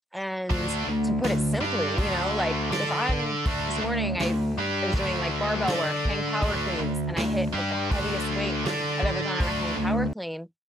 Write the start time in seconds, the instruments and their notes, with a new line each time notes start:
0.50 fingered electric bass D2, distorted electric guitar D3 A3 D4, kick, open hi-hat
0.87 fingered electric bass D2, distorted electric guitar D3 A3
1.24 fingered electric bass D2, distorted electric guitar D3 A3, snare, open hi-hat
1.61 fingered electric bass G2, distorted electric guitar G3 D4 G4, snare
1.97 fingered electric bass D2, distorted electric guitar D3 A3 D4, kick, open hi-hat
2.71 fingered electric bass D3, distorted electric guitar D4 A4 D5, snare, open hi-hat
3.09 kick
3.45 fingered electric bass D2, distorted electric guitar D3 A3 D4, kick, open hi-hat
3.82 fingered electric bass D2, distorted electric guitar D3 A3
4.19 fingered electric bass D2, distorted electric guitar D3 A3, snare, open hi-hat
4.57 fingered electric bass G2, distorted electric guitar G3 D4 G4
4.93 fingered electric bass D2, distorted electric guitar D3 A3 D4, kick, open hi-hat
5.67 fingered electric bass D3, distorted electric guitar D4 A4 D5, snare, open hi-hat
6.05 kick
6.42 fingered electric bass D2, distorted electric guitar D3 A3 D4, kick, open hi-hat
6.79 fingered electric bass D2, distorted electric guitar D3 A3
7.16 fingered electric bass D2, distorted electric guitar D3 A3, snare, open hi-hat
7.53 fingered electric bass G2, distorted electric guitar G3 D4 G4
7.90 fingered electric bass D2, distorted electric guitar D3 A3 D4, kick, open hi-hat
8.65 fingered electric bass D3, distorted electric guitar D4 A4 D5, snare, open hi-hat
9.03 kick
9.39 fingered electric bass D2, distorted electric guitar D3 A3 D4, kick, open hi-hat
9.77 fingered electric bass D2, distorted electric guitar D3 A3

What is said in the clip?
And to put it simply, you know, like if I'm this morning, I I was doing like barbell work, hang power cleans, and I hit like the heaviest weight I've ever done on a hang power clean.